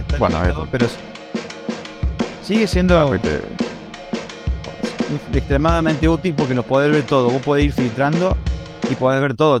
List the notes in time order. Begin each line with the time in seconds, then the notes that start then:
0.09 kick, ride
0.29 snare
0.44 kick, ride
0.80 snare, ride
0.98 ride
1.15 ride
1.34 snare
1.50 ride
1.68 snare
1.85 ride
2.03 kick
2.19 snare, ride
2.55 snare, ride
2.73 kick
2.89 kick, ride
3.07 ride
3.24 snare, ride
3.59 snare, ride
3.94 ride
4.13 snare
4.29 ride
4.47 kick
4.64 ride
4.83 snare
4.98 snare, ride
5.33 kick, ride
5.51 kick
5.68 kick, ride
5.87 snare
6.03 kick, ride
6.38 snare, ride
6.56 ride
6.74 ride
6.92 snare
7.08 ride
7.27 snare
7.43 ride
7.61 kick
7.78 snare, ride
8.12 snare, ride
8.31 kick
8.46 kick, ride
8.65 ride
8.82 snare, ride